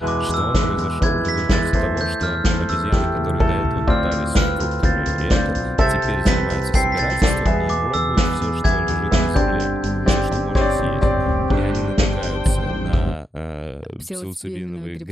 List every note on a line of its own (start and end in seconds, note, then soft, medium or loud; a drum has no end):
0.00 0.22 E2 medium
0.00 0.51 B2 medium
0.00 0.48 G#3 medium
0.00 0.48 E4 medium
0.00 0.47 B4 medium
0.07 0.30 D6 medium
0.07 closed hi-hat medium
0.29 0.49 E2 medium
0.29 closed hi-hat medium
0.34 1.06 E6 medium
0.54 0.74 E2 medium
0.54 0.98 G#3 medium
0.54 0.98 E4 medium
0.54 0.98 B4 medium
0.54 kick medium
0.54 snare loud
0.54 closed hi-hat medium
0.77 0.97 E2 medium
0.77 closed hi-hat medium
1.01 1.22 E2 loud
1.01 1.44 G#3 medium
1.01 1.45 E4 medium
1.01 1.45 B4 medium
1.01 1.27 G#6 medium
1.01 kick medium
1.01 closed hi-hat medium
1.25 1.45 E2 medium
1.25 1.52 B6 medium
1.25 closed hi-hat medium
1.37 snare soft
1.37 closed hi-hat soft
1.49 1.69 E2 medium
1.49 1.74 G#3 medium
1.49 1.73 E4 medium
1.49 1.74 B4 medium
1.49 2.00 A6 medium
1.49 kick loud
1.49 snare medium
1.49 closed hi-hat medium
1.73 2.12 E2 medium
1.73 2.42 E3 medium
1.73 2.38 A3 medium
1.73 2.38 E4 medium
1.73 2.38 C5 medium
1.73 kick medium
1.73 closed hi-hat medium
1.73 floor tom medium
1.97 2.24 G6 medium
1.97 closed hi-hat medium
2.21 2.41 E2 medium
2.21 2.67 F6 medium
2.21 closed hi-hat medium
2.44 2.65 E2 medium
2.44 2.88 A3 medium
2.44 2.88 E4 medium
2.44 2.88 C5 medium
2.44 kick medium
2.44 snare loud
2.44 closed hi-hat medium
2.69 2.89 E2 medium
2.69 3.61 E6 medium
2.69 closed hi-hat medium
2.92 3.12 E2 medium
2.92 3.35 A3 medium
2.92 3.35 E4 medium
2.92 3.35 G4 medium
2.92 kick medium
2.92 snare medium
3.16 3.36 E2 medium
3.16 high tom medium
3.28 high tom medium
3.40 3.60 E2 medium
3.40 3.83 A3 medium
3.40 3.83 E4 medium
3.40 3.83 A4 medium
3.40 kick loud
3.40 mid tom medium
3.63 3.84 C2 medium
3.63 floor tom medium
3.75 floor tom medium
3.87 4.08 D2 loud
3.87 4.55 A2 medium
3.87 4.31 C4 medium
3.87 4.30 F4 medium
3.87 4.30 D5 medium
3.87 4.34 F6 medium
3.87 kick medium
3.87 crash medium
4.11 4.32 D2 medium
4.11 closed hi-hat medium
4.35 4.55 D2 medium
4.35 4.78 C4 medium
4.35 4.78 F4 medium
4.35 4.78 B4 medium
4.35 4.86 F6 medium
4.35 kick loud
4.35 snare loud
4.35 closed hi-hat medium
4.60 4.79 D2 medium
4.60 closed hi-hat medium
4.71 closed hi-hat soft
4.83 5.03 D2 medium
4.83 5.26 C4 medium
4.83 5.26 F4 medium
4.83 5.26 C5 medium
4.83 5.33 A6 medium
4.83 kick loud
4.83 closed hi-hat medium
5.06 5.27 D2 medium
5.06 closed hi-hat medium
5.06 floor tom medium
5.18 closed hi-hat soft
5.30 5.56 D2 medium
5.30 5.74 C4 medium
5.30 5.74 F4 medium
5.30 5.74 D5 medium
5.30 5.81 G6 medium
5.30 kick loud
5.30 snare medium
5.30 closed hi-hat medium
5.54 5.75 B1 medium
5.54 closed hi-hat medium
5.54 floor tom medium
5.78 5.98 C2 loud
5.78 6.46 C3 medium
5.78 6.21 C4 medium
5.78 6.21 A4 medium
5.78 6.21 E5 medium
5.78 6.29 A6 medium
5.78 kick medium
5.78 closed hi-hat medium
6.02 6.23 C2 medium
6.02 closed hi-hat medium
6.25 6.46 C2 medium
6.25 6.69 C4 medium
6.25 6.69 A4 medium
6.25 6.69 B4 medium
6.25 6.71 B6 medium
6.25 kick loud
6.25 snare loud
6.25 closed hi-hat medium
6.50 6.70 C2 medium
6.50 closed hi-hat medium
6.61 closed hi-hat soft
6.74 6.94 C2 medium
6.74 7.17 C4 medium
6.74 7.17 A4 medium
6.74 7.17 G5 medium
6.74 6.92 C7 medium
6.74 kick loud
6.74 closed hi-hat medium
6.92 6.99 B6 medium
6.97 7.18 C2 medium
6.97 7.43 A6 medium
6.97 closed hi-hat medium
7.10 snare soft
7.10 closed hi-hat medium
7.22 7.41 C2 loud
7.22 7.46 C4 medium
7.22 7.46 A4 medium
7.22 7.46 D5 medium
7.22 kick loud
7.22 snare loud
7.22 closed hi-hat medium
7.45 7.85 E2 medium
7.45 8.13 B2 medium
7.45 8.10 B3 medium
7.45 8.10 G#4 medium
7.45 8.10 E5 medium
7.45 kick medium
7.45 closed hi-hat medium
7.45 floor tom medium
7.69 7.80 D6 medium
7.69 closed hi-hat medium
7.93 8.14 E2 medium
7.93 8.61 E6 medium
7.93 closed hi-hat medium
8.17 8.37 E2 medium
8.17 8.60 B3 medium
8.17 8.60 G#4 medium
8.17 8.60 B4 medium
8.17 kick loud
8.17 snare loud
8.17 closed hi-hat medium
8.41 8.61 E2 medium
8.41 closed hi-hat medium
8.64 8.84 E2 loud
8.64 9.07 B3 medium
8.64 9.07 G#4 medium
8.64 9.07 E5 medium
8.64 9.38 G#6 loud
8.64 kick loud
8.64 closed hi-hat medium
8.88 9.08 E2 medium
8.88 closed hi-hat medium
8.88 floor tom medium
9.11 9.32 E2 medium
9.11 9.36 B3 medium
9.11 9.36 G#4 medium
9.11 9.36 E5 medium
9.11 kick loud
9.11 snare loud
9.11 closed hi-hat medium
9.34 9.75 G1 medium
9.34 10.03 G2 medium
9.34 10.03 D3 medium
9.34 10.00 C4 medium
9.34 10.00 G4 medium
9.34 10.00 D5 medium
9.34 10.98 G6 medium
9.34 kick loud
9.34 closed hi-hat medium
9.34 floor tom medium
9.60 closed hi-hat medium
9.83 10.03 G1 medium
9.83 closed hi-hat medium
10.06 10.27 G1 medium
10.06 10.49 C4 medium
10.06 10.49 G4 medium
10.06 10.49 D5 medium
10.06 kick loud
10.06 snare loud
10.06 closed hi-hat medium
10.31 10.51 G1 medium
10.31 closed hi-hat medium
10.55 10.75 G1 loud
10.55 10.98 C4 medium
10.55 10.98 G4 medium
10.55 10.61 C#5 medium
10.55 kick loud
10.55 snare soft
10.61 11.01 D5 loud
10.79 10.99 G1 medium
10.79 high tom medium
11.02 11.22 G1 medium
11.02 11.45 C4 medium
11.02 11.45 G4 medium
11.02 11.45 D5 medium
11.02 kick loud
11.02 mid tom medium
11.14 mid tom medium
11.26 11.46 F1 medium
11.26 floor tom loud
11.38 floor tom medium
11.50 11.90 G1 medium
11.50 11.82 G3 medium
11.50 13.16 G3 medium
11.50 11.82 C4 soft
11.50 11.82 D4 medium
11.50 13.16 D4 medium
11.50 13.16 C5 medium
11.50 13.16 G5 medium
11.50 kick loud
11.50 crash medium
11.75 closed hi-hat medium
11.97 12.18 G1 medium
11.97 kick medium
11.97 snare loud
11.97 closed hi-hat medium
12.21 12.41 G1 medium
12.21 closed hi-hat medium
12.46 12.65 G1 loud
12.46 kick loud
12.46 high tom soft
12.69 12.89 A1 medium
12.69 mid tom medium
12.93 13.13 G1 medium
12.93 kick loud
12.93 mid tom medium
13.06 mid tom medium